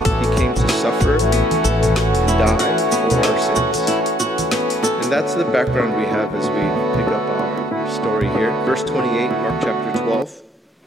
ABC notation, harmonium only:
X:1
M:4/4
L:1/16
Q:"Swing 16ths" 1/4=94
K:Bm
V:1 name="Harmonium"
[E,A,CF]3 [E,A,CF]4 [E,A,CF]8- [E,A,CF] | [E,A,CF]3 [E,A,CF]4 [E,A,CF]3 [E,A,CF]6 | [D,A,B,F]3 [D,A,B,F]4 [D,A,B,F]8- [D,A,B,F] | [D,A,B,F]3 [D,A,B,F]4 [D,A,B,F]8- [D,A,B,F] |]